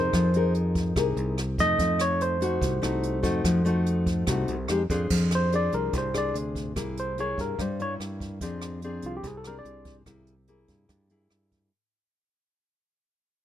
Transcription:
Already playing: fingered electric bass F2, nylon-string guitar C3 D#4 G#4 A#4, tine electric piano C5
0.13 fingered electric bass F2, nylon-string guitar F3, kick, cross-stick, closed hi-hat
0.34 nylon-string guitar D#4 G#4 A#4, closed hi-hat
0.54 closed hi-hat
0.75 kick, closed hi-hat
0.96 fingered electric bass C2, nylon-string guitar C3 D#4 G#4 A#4, kick, cross-stick, closed hi-hat
1.17 fingered electric bass C2, closed hi-hat
1.38 cross-stick, closed hi-hat
1.58 fingered electric bass F2, nylon-string guitar A3 D#4, tine electric piano D#5, kick, closed hi-hat
1.79 fingered electric bass F2, nylon-string guitar F3, kick, closed hi-hat
1.99 tine electric piano C#5, cross-stick, closed hi-hat
2.21 tine electric piano C5, closed hi-hat
2.41 nylon-string guitar A3 D#4 F#4, closed hi-hat
2.61 fingered electric bass C2, nylon-string guitar C3, kick, closed hi-hat
2.82 fingered electric bass C2, nylon-string guitar A3 D#4 F#4, cross-stick, closed hi-hat
3.03 closed hi-hat
3.23 fingered electric bass F2, nylon-string guitar A3 D#4 F#4, kick, closed hi-hat
3.44 fingered electric bass F2, nylon-string guitar F3, kick, cross-stick, closed hi-hat
3.65 nylon-string guitar A3 D#4 F#4, closed hi-hat
3.86 closed hi-hat
4.06 kick, closed hi-hat
4.27 fingered electric bass C2, nylon-string guitar C3 A3 D#4 F#4, kick, cross-stick, closed hi-hat
4.48 fingered electric bass C2, closed hi-hat
4.68 fingered electric bass F2, nylon-string guitar G#3 D#4 G4, cross-stick, closed hi-hat
4.90 fingered electric bass F2, nylon-string guitar D4 G#4 C5, kick, closed hi-hat
5.10 fingered electric bass F2, nylon-string guitar F3, kick, crash
5.31 cross-stick, closed hi-hat
5.35 tine electric piano C5
5.52 nylon-string guitar D4 G#4 C5, tine electric piano D5, closed hi-hat
5.72 fingered electric bass C2, tine electric piano A#4, closed hi-hat
5.93 fingered electric bass C2, nylon-string guitar C3, kick, closed hi-hat
5.98 tine electric piano C5
6.14 nylon-string guitar D4 G#4 C5, tine electric piano D5, cross-stick, closed hi-hat
6.34 fingered electric bass D2, closed hi-hat
6.55 kick, closed hi-hat
6.76 fingered electric bass C2, nylon-string guitar C3 A#3 E4 G#4, kick, cross-stick, closed hi-hat
6.97 tine electric piano C5, closed hi-hat
7.18 nylon-string guitar A#3 E4 G#4, tine electric piano C#5, closed hi-hat
7.38 fingered electric bass G2, tine electric piano A#4, kick, closed hi-hat
7.59 fingered electric bass G2, nylon-string guitar G3, tine electric piano C5, kick, cross-stick, closed hi-hat
7.79 nylon-string guitar A#3 E4, tine electric piano C#5, closed hi-hat
8.00 fingered electric bass G2, cross-stick, closed hi-hat
8.20 kick, closed hi-hat
8.41 fingered electric bass F2, nylon-string guitar F3 C4 D4 G#4, kick, closed hi-hat
8.61 cross-stick, closed hi-hat
8.82 nylon-string guitar C4 D4 G#4, closed hi-hat
9.02 fingered electric bass C2, closed hi-hat
9.06 tine electric piano F4
9.17 tine electric piano G4
9.23 fingered electric bass C2, nylon-string guitar C3, tine electric piano G#4, kick, closed hi-hat
9.37 tine electric piano A4
9.44 nylon-string guitar C4 D4 G#4, tine electric piano A#4, cross-stick, closed hi-hat
9.59 tine electric piano D5
9.65 fingered electric bass C2, closed hi-hat
9.85 kick, closed hi-hat
10.06 fingered electric bass C2, nylon-string guitar C3 A#3 E4 G#4, kick, cross-stick, closed hi-hat
10.27 closed hi-hat
10.47 nylon-string guitar A#3 E4 G#4, closed hi-hat
10.68 fingered electric bass G2, kick, closed hi-hat
10.89 fingered electric bass G2, kick, cross-stick, closed hi-hat
11.10 nylon-string guitar A#3 E4 G#4, closed hi-hat
11.30 fingered electric bass G2, cross-stick, closed hi-hat
11.52 kick, closed hi-hat

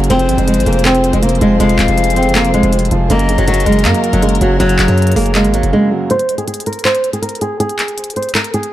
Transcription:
Already playing: felt piano F#2 C#3 F#3 G#3 A#3, string section G#4
0.04 closed hi-hat
0.10 808-style bass F1, felt piano F2, string section F3 F4 C5, nylon-string guitar C4, pan flute C5, closed hi-hat
0.19 closed hi-hat
0.29 808-style bass G#1, felt piano C3, closed hi-hat
0.38 808-style bass F1, nylon-string guitar G#3, closed hi-hat
0.48 nylon-string guitar G#3, closed hi-hat
0.54 808-style bass G#1, closed hi-hat
0.60 closed hi-hat
0.66 808-style bass F1, felt piano G#3, nylon-string guitar A#3, closed hi-hat
0.73 closed hi-hat
0.79 closed hi-hat
0.85 nylon-string guitar C4, felt piano C4, clap, closed hi-hat
0.95 closed hi-hat
1.04 closed hi-hat
1.13 808-style bass F1, nylon-string guitar G#3, closed hi-hat
1.22 felt piano C3, nylon-string guitar A#3, closed hi-hat
1.29 closed hi-hat
1.35 closed hi-hat
1.41 808-style bass F1, felt piano F3, nylon-string guitar G#3, closed hi-hat
1.60 808-style bass F1, felt piano F2, nylon-string guitar G#3, pan flute F5, closed hi-hat
1.69 closed hi-hat
1.79 808-style bass D#1, felt piano C3, clap, closed hi-hat
1.88 808-style bass F1, closed hi-hat
1.98 closed hi-hat
2.04 closed hi-hat
2.10 closed hi-hat
2.16 felt piano G#3, nylon-string guitar C4, closed hi-hat
2.23 808-style bass F#1, closed hi-hat
2.29 closed hi-hat
2.35 nylon-string guitar A#3, felt piano C4, clap, closed hi-hat
2.44 808-style bass F1, closed hi-hat
2.54 nylon-string guitar G#3, closed hi-hat
2.63 808-style bass F1, closed hi-hat
2.73 felt piano C3, closed hi-hat
2.79 closed hi-hat
2.85 closed hi-hat
2.91 808-style bass F1, felt piano F3, closed hi-hat
3.10 808-style bass F#1, felt piano F#2, string section F#3 F#4 A#4, nylon-string guitar A#3, pan flute D#5, closed hi-hat
3.19 closed hi-hat
3.29 felt piano C#3, closed hi-hat
3.38 808-style bass F#1, nylon-string guitar F#3, closed hi-hat
3.48 nylon-string guitar F#3, closed hi-hat
3.54 closed hi-hat
3.60 closed hi-hat
3.66 808-style bass F#1, nylon-string guitar G#3, felt piano G#3, closed hi-hat
3.73 closed hi-hat
3.79 closed hi-hat
3.85 808-style bass F#2, felt piano A#3, nylon-string guitar A#3, clap, closed hi-hat
3.94 closed hi-hat
4.04 closed hi-hat
4.13 808-style bass F#1, nylon-string guitar F#3, closed hi-hat
4.22 felt piano C#3, nylon-string guitar G#3, closed hi-hat
4.29 closed hi-hat
4.35 closed hi-hat
4.41 808-style bass F#1, felt piano F#3, nylon-string guitar F#3, closed hi-hat
4.60 808-style bass F#1, felt piano F#2, nylon-string guitar F#3, pan flute C#5, closed hi-hat
4.69 closed hi-hat
4.79 808-style bass F#1, felt piano C#3, clap, closed hi-hat
4.88 808-style bass F#2, closed hi-hat
4.98 closed hi-hat
5.02 closed hi-hat
5.07 closed hi-hat
5.12 closed hi-hat
5.16 808-style bass F#1, felt piano G#3, nylon-string guitar A#3, open hi-hat
5.26 closed hi-hat
5.35 nylon-string guitar G#3, felt piano A#3, clap, closed hi-hat
5.44 808-style bass G#1, closed hi-hat
5.54 nylon-string guitar F#3, closed hi-hat
5.63 808-style bass F#1, closed hi-hat
5.73 felt piano C#3, nylon-string guitar G#3
5.91 felt piano F#3
6.10 nylon-string guitar C5, closed hi-hat
6.19 closed hi-hat
6.29 closed hi-hat
6.38 nylon-string guitar G#4, closed hi-hat
6.48 nylon-string guitar G#4, closed hi-hat
6.54 closed hi-hat
6.60 closed hi-hat
6.66 nylon-string guitar A#4, closed hi-hat
6.73 closed hi-hat
6.79 closed hi-hat
6.85 nylon-string guitar C5, clap, closed hi-hat
6.95 closed hi-hat
7.04 closed hi-hat
7.13 nylon-string guitar G#4, closed hi-hat
7.22 nylon-string guitar A#4, closed hi-hat
7.29 closed hi-hat
7.35 closed hi-hat
7.41 nylon-string guitar G#4, closed hi-hat
7.60 nylon-string guitar G#4, closed hi-hat
7.69 closed hi-hat
7.79 clap, closed hi-hat
7.88 closed hi-hat
7.98 closed hi-hat
8.04 closed hi-hat
8.10 closed hi-hat
8.16 nylon-string guitar C5, closed hi-hat
8.23 closed hi-hat
8.29 closed hi-hat
8.35 nylon-string guitar A#4, clap, closed hi-hat
8.44 closed hi-hat
8.54 nylon-string guitar G#4, closed hi-hat
8.63 closed hi-hat

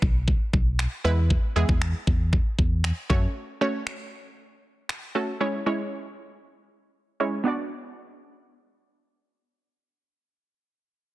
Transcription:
Already playing: synth pluck F#3 B3 D4 B4
0.02 fm bass B1, kick
0.28 kick
0.53 fm bass B1, kick
0.79 finger snap
1.04 fm bass E2, synth pluck G#3 B3 E4 B4
1.30 kick
1.56 fm bass E2, synth pluck G#3 B3 E4 G#4
1.69 fm bass E2, kick
1.82 finger snap
2.07 fm bass E2, kick
2.33 kick
2.59 fm bass E2, kick
2.84 finger snap
3.10 fm bass F#2, synth pluck A3 C#4 F#4 C#5, kick
3.61 synth pluck A3 C#4 F#4 C#5
3.87 finger snap
4.89 finger snap
5.15 synth pluck A3 C#4 F#4 A4
5.40 synth pluck G#3 C#4 E4 C#5
5.66 synth pluck G#3 C#4 E4 C#5
7.20 synth pluck G#3 C#4 E4 C#5
7.44 synth pluck B3 D4 F#4
7.48 synth pluck D5

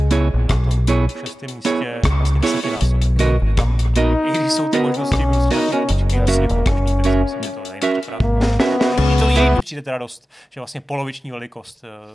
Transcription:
Already playing: fingered electric bass C#2
0.11 clean electric guitar B3 E4 G#4 C#5, closed hi-hat
0.34 fingered electric bass A#1
0.49 fingered electric bass B1, kick, cross-stick, closed hi-hat
0.71 closed hi-hat
0.87 clean electric guitar B3 E4 G#4 C#5, closed hi-hat
1.09 closed hi-hat
1.26 closed hi-hat
1.48 closed hi-hat
1.65 clean electric guitar B3 E4 G#4 C#5, closed hi-hat
2.04 fingered electric bass C#2, kick, cross-stick, closed hi-hat
2.25 closed hi-hat
2.43 clean electric guitar B3 E4 G#4 C#5, open hi-hat
2.64 clean electric guitar B3 E4 G#4 C#5
2.81 fingered electric bass B1, closed hi-hat
3.02 closed hi-hat
3.19 clean electric guitar B3 F#4 A#4 D#5, closed hi-hat
3.42 fingered electric bass G#1
3.57 fingered electric bass A#1, kick, cross-stick, closed hi-hat
3.79 closed hi-hat
3.96 clean electric guitar B3 F#4 A#4 D#5, trombone D#4, closed hi-hat
4.35 closed hi-hat
4.56 closed hi-hat
4.73 clean electric guitar B3 F#4 A#4 D#5, trombone B3, closed hi-hat
4.94 trombone C#4, closed hi-hat
5.12 fingered electric bass B1, kick, cross-stick, closed hi-hat
5.33 closed hi-hat
5.50 clean electric guitar B3 F#4 A#4 D#5, trombone D#4, open hi-hat
5.72 clean electric guitar B3 F#4 A#4 D#5, trombone C#4, closed hi-hat
5.89 fingered electric bass F#1, closed hi-hat
6.10 trombone B3, closed hi-hat
6.27 trombone A#3, clean electric guitar C#4 F#4 A#4 E5, closed hi-hat
6.50 fingered electric bass E1, closed hi-hat
6.66 fingered electric bass F#1, trombone C#4, kick, cross-stick, closed hi-hat
6.87 closed hi-hat
7.04 clean electric guitar C#4 F#4 A#4 E5, closed hi-hat
7.43 closed hi-hat
7.65 closed hi-hat
7.82 clean electric guitar C#4 F#4 A#4 E5, closed hi-hat
8.03 closed hi-hat
8.20 fingered electric bass G#1, trombone A#3, kick
8.42 snare
8.59 trombone B3, clean electric guitar C#4 F#4 A#4 E5, snare
8.80 clean electric guitar C#4 F#4 A#4 E5, snare
8.97 fingered electric bass C#2, clav C#3, crash
9.18 closed hi-hat
9.36 trombone B3, clean electric guitar E4 G#4 B4 E5, closed hi-hat

